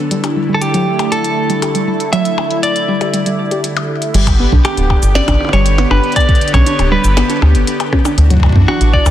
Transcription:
0.00 4.10 D3 medium
0.11 0.22 G3 medium
0.11 4.10 A3 medium
0.11 4.10 E4 medium
0.11 closed hi-hat medium
0.24 0.36 G4 medium
0.24 closed hi-hat soft
0.24 percussion blips soft
0.36 0.48 G3 medium
0.49 0.61 G3 medium
0.54 0.61 A4 medium
0.61 1.13 G4 medium
0.61 closed hi-hat medium
0.74 0.85 F#3 loud
0.74 closed hi-hat soft
0.99 closed hi-hat soft
0.99 percussion blips medium
1.12 2.12 A4 medium
1.12 closed hi-hat medium
1.25 closed hi-hat soft
1.50 1.61 G3 medium
1.50 closed hi-hat soft
1.62 1.74 G4 medium
1.62 closed hi-hat medium
1.62 percussion blips soft
1.75 1.86 G3 medium
1.75 closed hi-hat soft
1.88 2.00 G3 medium
2.00 closed hi-hat soft
2.13 2.24 F#3 loud
2.13 2.60 E5 loud
2.13 closed hi-hat medium
2.25 closed hi-hat soft
2.38 percussion blips medium
2.51 closed hi-hat soft
2.63 3.60 D5 medium
2.63 closed hi-hat medium
2.76 closed hi-hat soft
2.88 3.00 G3 medium
3.01 3.13 G4 medium
3.01 closed hi-hat soft
3.01 percussion blips soft
3.14 3.25 G3 medium
3.14 closed hi-hat medium
3.26 3.38 G3 medium
3.26 closed hi-hat soft
3.51 3.63 G4 medium
3.51 closed hi-hat soft
3.64 closed hi-hat medium
3.77 closed hi-hat soft
3.77 percussion blips medium
4.02 closed hi-hat soft
4.14 4.46 G1 loud
4.14 8.14 D3 medium
4.14 4.26 G3 loud
4.14 8.14 B3 medium
4.14 8.14 G4 medium
4.14 closed hi-hat medium
4.14 crash loud
4.27 kick loud
4.27 closed hi-hat medium
4.27 percussion blips medium
4.40 4.52 B3 medium
4.52 4.61 B1 loud
4.52 4.64 D4 medium
4.52 kick loud
4.65 5.17 G4 medium
4.65 closed hi-hat medium
4.65 percussion blips medium
4.77 4.95 D1 medium
4.77 closed hi-hat soft
4.90 kick medium
4.90 percussion blips medium
5.03 5.20 G1 loud
5.03 closed hi-hat soft
5.03 shaker medium
5.15 5.27 C#4 medium
5.15 5.53 D5 loud
5.15 snare loud
5.15 closed hi-hat medium
5.28 5.37 G1 medium
5.28 5.35 D4 loud
5.28 kick loud
5.28 closed hi-hat medium
5.28 percussion blips medium
5.28 percussion blips loud
5.41 percussion blips soft
5.45 percussion blips soft
5.49 percussion blips medium
5.53 5.85 G1 loud
5.53 5.64 G3 loud
5.53 5.90 C#5 loud
5.53 closed hi-hat soft
5.53 percussion blips medium
5.66 closed hi-hat medium
5.78 5.90 B3 medium
5.78 closed hi-hat medium
5.78 percussion blips medium
5.91 6.00 G1 medium
5.91 6.02 D4 medium
5.91 6.16 B4 loud
5.91 percussion blips medium
6.04 closed hi-hat soft
6.12 closed hi-hat soft
6.16 6.54 D5 loud
6.16 kick medium
6.16 closed hi-hat medium
6.16 percussion blips medium
6.20 closed hi-hat soft
6.29 kick loud
6.29 closed hi-hat soft
6.35 closed hi-hat soft
6.41 closed hi-hat soft
6.48 closed hi-hat soft
6.54 6.63 B1 loud
6.54 6.65 C#4 medium
6.54 6.91 C#5 loud
6.54 kick loud
6.54 closed hi-hat soft
6.54 percussion blips medium
6.66 6.73 D4 loud
6.66 closed hi-hat medium
6.79 6.97 D1 loud
6.79 closed hi-hat medium
6.79 percussion blips soft
6.92 7.03 G3 loud
6.92 7.39 B4 medium
7.04 7.22 G1 loud
7.04 closed hi-hat soft
7.04 shaker medium
7.17 7.29 B3 medium
7.17 snare loud
7.17 closed hi-hat medium
7.17 percussion blips medium
7.30 7.41 D4 medium
7.30 closed hi-hat medium
7.42 7.56 D2 medium
7.42 percussion blips medium
7.55 7.64 G1 medium
7.55 closed hi-hat soft
7.67 closed hi-hat medium
7.80 closed hi-hat medium
7.80 percussion blips medium
7.93 8.04 C#4 medium
7.93 kick medium
7.93 percussion blips medium
8.05 8.12 D4 loud
8.05 closed hi-hat soft
8.05 percussion blips medium
8.05 shaker medium
8.18 8.50 D2 loud
8.18 9.11 E3 medium
8.18 9.11 D4 medium
8.18 9.11 F#4 medium
8.18 closed hi-hat medium
8.30 8.42 F#3 loud
8.30 kick medium
8.30 closed hi-hat medium
8.34 kick medium
8.37 kick medium
8.40 kick medium
8.43 kick medium
8.43 percussion blips medium
8.46 kick medium
8.49 kick loud
8.52 8.68 B3 medium
8.52 kick loud
8.56 8.64 F#2 loud
8.56 kick loud
8.68 8.79 D4 medium
8.68 8.94 F#4 medium
8.68 percussion blips medium
8.81 8.99 A1 medium
8.81 closed hi-hat medium
8.93 9.11 D5 loud
8.93 kick medium
9.06 9.11 D2 loud
9.06 closed hi-hat soft
9.06 percussion blips medium
9.06 shaker medium

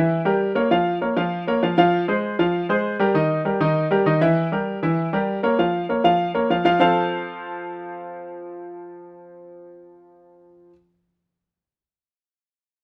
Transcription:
0.00 0.20 E3 loud
0.00 0.20 E4 loud
0.00 0.20 E5 loud
0.25 0.50 G3 medium
0.25 0.51 G4 medium
0.25 0.51 A#4 medium
0.55 0.68 A#3 medium
0.55 0.68 A#4 medium
0.55 0.68 C#5 medium
0.71 0.96 F3 medium
0.71 0.96 F4 medium
0.71 0.96 F5 medium
1.01 1.14 A#3 medium
1.01 1.14 A#4 medium
1.01 1.14 C#5 medium
1.17 1.42 F3 loud
1.17 1.42 F4 medium
1.17 1.42 F5 medium
1.47 1.60 A#3 medium
1.47 1.60 A#4 medium
1.47 1.60 C#5 medium
1.63 1.75 F3 medium
1.63 1.75 F4 medium
1.63 1.76 F5 medium
1.78 2.03 F3 loud
1.78 2.03 F4 loud
1.78 2.03 F5 loud
2.08 2.33 G#3 medium
2.08 2.33 G#4 medium
2.08 2.34 C5 medium
2.39 2.64 F3 medium
2.39 2.64 F4 loud
2.39 2.64 F5 medium
2.69 2.94 G#3 medium
2.69 2.95 G#4 medium
2.69 2.95 C5 medium
2.99 3.12 G3 medium
2.99 3.12 G4 loud
2.99 3.13 A#4 medium
3.14 3.40 D#3 medium
3.14 3.40 D#4 medium
3.14 3.40 D#5 medium
3.45 3.58 G3 medium
3.45 3.58 G4 medium
3.45 3.58 A#4 medium
3.60 3.86 D#3 loud
3.60 3.86 D#4 loud
3.60 3.86 D#5 medium
3.91 4.03 G3 medium
3.91 4.04 G4 medium
3.91 4.04 A#4 medium
4.06 4.19 D#3 medium
4.06 4.19 D#4 medium
4.06 4.19 D#5 medium
4.21 4.46 E3 loud
4.21 4.47 E4 loud
4.21 4.47 E5 loud
4.52 4.77 G3 medium
4.52 4.77 G4 medium
4.52 4.77 A#4 medium
4.83 5.08 E3 medium
4.83 5.08 E4 medium
4.83 5.08 E5 medium
5.13 5.38 G3 medium
5.13 5.38 G4 medium
5.13 5.38 A#4 medium
5.43 5.56 A#3 medium
5.43 5.56 A#4 medium
5.43 5.56 C#5 medium
5.59 5.84 F3 medium
5.59 5.84 F4 medium
5.59 5.84 F5 medium
5.89 6.02 A#3 medium
5.89 6.02 A#4 medium
5.89 6.02 C#5 medium
6.04 6.29 F3 medium
6.04 6.29 F4 medium
6.04 6.30 F5 loud
6.35 6.47 A#3 medium
6.35 6.47 A#4 medium
6.35 6.47 C#5 medium
6.50 6.63 F3 medium
6.50 6.63 F4 medium
6.50 6.63 F5 medium
6.65 6.78 F3 loud
6.65 6.78 F4 loud
6.65 6.78 F5 loud
6.80 10.70 F3 medium
6.80 10.70 C4 medium
6.80 10.70 F4 medium
6.80 10.70 A4 medium
6.80 10.70 C5 medium
6.80 10.70 F5 loud

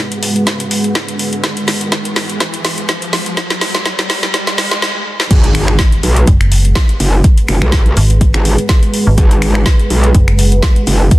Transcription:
0.00 4.78 G#3 medium
0.00 4.78 G#4 medium
0.00 4.78 B4 medium
0.00 4.78 F#5 medium
0.00 riser medium
0.12 closed hi-hat medium
0.23 open hi-hat loud
0.36 closed hi-hat soft
0.47 kick loud
0.47 snare medium
0.47 closed hi-hat medium
0.60 closed hi-hat medium
0.71 open hi-hat loud
0.84 closed hi-hat soft
0.95 kick loud
0.95 snare medium
0.95 closed hi-hat medium
1.08 closed hi-hat medium
1.19 open hi-hat loud
1.33 closed hi-hat soft
1.44 kick loud
1.44 snare medium
1.44 closed hi-hat medium
1.57 closed hi-hat soft
1.68 snare medium
1.68 open hi-hat loud
1.81 closed hi-hat soft
1.92 kick loud
1.92 snare medium
1.92 closed hi-hat medium
2.05 closed hi-hat soft
2.16 snare medium
2.16 open hi-hat loud
2.30 closed hi-hat soft
2.40 kick loud
2.40 snare medium
2.40 closed hi-hat medium
2.54 closed hi-hat medium
2.65 snare medium
2.65 open hi-hat loud
2.78 closed hi-hat soft
2.89 kick loud
2.89 snare medium
2.89 closed hi-hat medium
3.02 closed hi-hat medium
3.13 snare medium
3.13 open hi-hat loud
3.26 closed hi-hat soft
3.37 kick loud
3.37 snare medium
3.37 closed hi-hat medium
3.50 snare medium
3.50 closed hi-hat soft
3.61 snare medium
3.61 open hi-hat loud
3.75 snare medium
3.75 closed hi-hat soft
3.85 kick loud
3.85 snare medium
3.85 closed hi-hat medium
3.99 snare medium
3.99 closed hi-hat soft
4.10 snare loud
4.10 open hi-hat loud
4.23 snare medium
4.23 closed hi-hat soft
4.34 kick loud
4.34 snare loud
4.34 closed hi-hat medium
4.47 snare medium
4.47 closed hi-hat medium
4.58 snare loud
4.58 open hi-hat loud
4.71 snare medium
4.71 closed hi-hat soft
4.82 snare loud
5.20 snare medium
5.31 5.77 G#1 loud
5.31 11.18 G#3 medium
5.31 11.18 G#4 medium
5.31 11.18 B4 medium
5.31 11.18 F#5 medium
5.31 kick loud
5.31 closed hi-hat medium
5.31 crash loud
5.31 impact medium
5.44 closed hi-hat medium
5.55 finger snap medium
5.55 open hi-hat loud
5.68 finger snap medium
5.79 kick loud
5.79 snare loud
5.79 closed hi-hat medium
5.92 closed hi-hat soft
6.03 6.26 B1 loud
6.03 open hi-hat loud
6.17 closed hi-hat medium
6.27 6.74 F#1 loud
6.27 kick loud
6.27 closed hi-hat medium
6.41 finger snap medium
6.41 closed hi-hat soft
6.52 open hi-hat loud
6.65 closed hi-hat soft
6.75 kick loud
6.75 snare loud
6.75 closed hi-hat medium
6.89 closed hi-hat soft
7.00 7.22 F#1 loud
7.00 open hi-hat loud
7.24 kick loud
7.24 closed hi-hat medium
7.38 closed hi-hat medium
7.48 7.60 F#1 loud
7.48 finger snap medium
7.48 open hi-hat loud
7.62 7.95 B1 loud
7.62 finger snap medium
7.72 kick loud
7.72 snare loud
7.72 closed hi-hat medium
7.86 closed hi-hat soft
7.97 8.32 G#1 loud
7.97 open hi-hat loud
8.10 closed hi-hat soft
8.21 kick loud
8.21 closed hi-hat medium
8.34 8.56 G#1 loud
8.34 finger snap medium
8.34 closed hi-hat soft
8.45 open hi-hat loud
8.58 closed hi-hat soft
8.69 kick loud
8.69 snare loud
8.69 closed hi-hat medium
8.83 closed hi-hat soft
8.94 open hi-hat loud
9.07 9.16 G#1 loud
9.18 9.64 G#1 loud
9.18 kick loud
9.18 closed hi-hat medium
9.31 closed hi-hat soft
9.42 finger snap medium
9.42 open hi-hat loud
9.55 finger snap medium
9.66 kick loud
9.66 snare loud
9.66 closed hi-hat medium
9.79 closed hi-hat soft
9.90 10.13 B1 loud
9.90 open hi-hat loud
10.04 closed hi-hat medium
10.15 10.61 F#1 loud
10.15 kick loud
10.15 closed hi-hat medium
10.28 finger snap medium
10.28 closed hi-hat soft
10.39 open hi-hat loud
10.52 closed hi-hat soft
10.63 kick loud
10.63 snare loud
10.63 closed hi-hat medium
10.76 closed hi-hat soft
10.87 11.10 F#1 loud
10.87 open hi-hat loud
11.11 kick loud
11.11 closed hi-hat medium

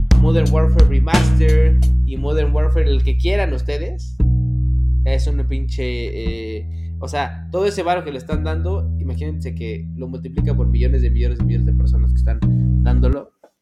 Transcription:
0.11 1.01 B1 medium
0.11 kick loud
0.11 closed hi-hat medium
0.46 closed hi-hat medium
0.80 kick medium
0.80 closed hi-hat medium
1.13 2.03 B1 medium
1.13 snare medium
1.13 closed hi-hat medium
1.48 closed hi-hat medium
1.82 closed hi-hat medium
2.16 4.17 B1 medium
4.20 6.22 B1 medium
6.26 8.28 E2 medium
8.32 10.34 E2 medium
10.38 11.27 B1 medium
11.40 12.29 B1 medium
12.42 13.13 B1 medium

